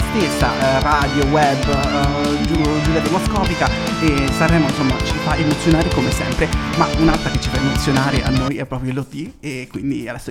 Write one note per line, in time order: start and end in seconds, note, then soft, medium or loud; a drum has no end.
0.00 0.17 D2 loud
0.00 1.00 D3 loud
0.00 1.03 A3 medium
0.00 1.03 D4 medium
0.20 0.37 D2 loud
0.20 0.63 D5 loud
0.20 crash medium
0.40 0.58 D2 loud
0.40 kick medium
0.59 0.78 D2 loud
0.59 snare loud
0.59 crash medium
0.64 1.03 F#5 loud
0.81 0.99 D2 medium
0.81 kick medium
0.92 kick medium
1.01 1.19 D2 medium
1.01 1.21 D3 medium
1.01 1.22 A3 medium
1.01 1.19 D4 medium
1.01 1.45 F#5 loud
1.01 kick loud
1.01 crash medium
1.21 1.40 D2 medium
1.21 1.60 D3 medium
1.21 1.63 A3 medium
1.21 1.61 D4 medium
1.21 kick medium
1.42 1.59 C3 loud
1.42 1.65 D5 medium
1.42 snare loud
1.42 crash medium
1.61 1.81 D2 loud
1.61 2.63 D3 medium
1.61 2.65 A3 loud
1.61 2.65 D4 loud
1.61 1.85 E5 medium
1.61 kick medium
1.73 kick medium
1.83 2.01 D2 loud
1.83 2.66 F#5 loud
1.83 kick loud
1.83 crash medium
2.04 2.21 D2 medium
2.04 kick medium
2.23 2.58 D2 medium
2.23 snare loud
2.23 crash medium
2.45 kick medium
2.55 kick medium
2.64 2.82 D2 medium
2.64 2.84 D3 medium
2.64 2.85 A3 medium
2.64 2.82 D4 medium
2.64 3.03 E5 loud
2.64 kick loud
2.64 crash medium
2.83 3.03 D2 medium
2.83 3.26 D3 medium
2.83 3.47 A3 medium
2.83 3.24 D4 medium
2.83 kick medium
3.05 3.23 A2 loud
3.05 snare loud
3.05 crash medium
3.26 3.43 D2 medium
3.26 kick loud
3.36 kick medium
3.44 3.64 A1 loud
3.44 4.47 A2 loud
3.44 4.48 E3 loud
3.44 3.88 C5 loud
3.44 kick loud
3.44 crash medium
3.49 4.47 A3 medium
3.67 3.84 A1 medium
3.67 kick medium
3.86 4.05 A1 medium
3.86 4.27 E5 loud
3.86 snare loud
3.86 crash medium
4.07 4.25 A1 medium
4.07 kick medium
4.18 kick medium
4.28 4.45 A1 medium
4.28 4.70 E5 loud
4.28 kick loud
4.28 crash medium
4.48 4.66 A1 medium
4.48 4.67 A2 medium
4.48 4.68 E3 medium
4.48 4.71 A3 loud
4.48 kick medium
4.68 4.86 G2 loud
4.68 5.07 A2 medium
4.68 5.09 E3 medium
4.68 5.11 A3 medium
4.68 4.90 D5 loud
4.68 snare loud
4.68 crash medium
4.90 5.07 A1 loud
4.90 5.09 C5 medium
4.90 kick medium
5.00 kick medium
5.08 5.27 A1 loud
5.08 6.10 A2 medium
5.08 6.11 E3 loud
5.08 6.10 A3 loud
5.08 6.29 C5 medium
5.08 kick loud
5.08 crash medium
5.31 5.48 A1 medium
5.31 kick medium
5.51 5.85 A1 medium
5.51 snare loud
5.51 crash medium
5.71 kick medium
5.81 kick medium
5.91 6.09 A1 loud
5.91 kick loud
5.91 crash medium
6.11 6.29 A1 medium
6.11 6.29 A2 medium
6.11 6.31 E3 medium
6.11 6.31 A3 medium
6.11 kick medium
6.30 6.50 E2 loud
6.30 6.51 A2 medium
6.30 6.52 E3 medium
6.30 6.52 A3 medium
6.30 snare loud
6.30 crash medium
6.51 6.70 D2 loud
6.51 7.53 D3 loud
6.51 7.54 A3 medium
6.51 7.54 D4 loud
6.51 kick loud
6.72 6.90 D2 loud
6.72 7.16 D5 loud
6.72 crash medium
6.94 7.11 D2 loud
6.94 kick medium
7.13 7.31 D2 medium
7.13 7.52 F#5 loud
7.13 snare loud
7.13 crash medium
7.34 7.52 D2 medium
7.34 kick medium
7.45 kick loud
7.53 7.72 D2 medium
7.53 7.74 D3 medium
7.53 7.75 A3 medium
7.53 7.92 F#5 loud
7.53 kick loud
7.53 crash medium
7.58 7.74 D4 medium
7.75 7.93 D2 medium
7.75 8.16 D3 medium
7.75 8.16 A3 medium
7.75 8.15 D4 medium
7.75 kick medium
7.94 8.13 C3 loud
7.94 8.13 D5 medium
7.94 snare loud
7.94 crash medium
8.15 8.33 D2 loud
8.15 8.34 D5 medium
8.15 kick medium
8.26 kick medium
8.35 8.48 B1 loud
8.35 8.48 B2 medium
8.35 8.48 F#3 loud
8.35 8.48 B3 loud
8.35 8.48 D#5 medium
8.35 kick loud
8.35 crash medium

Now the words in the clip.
stessa, eh, radio, web, eh, Giu- Giulia Demoscopica e Sanremo insomma ci fa emozionare come sempre, ma un'altra che ci fa emozionare a noi è proprio Elodie e quindi adesso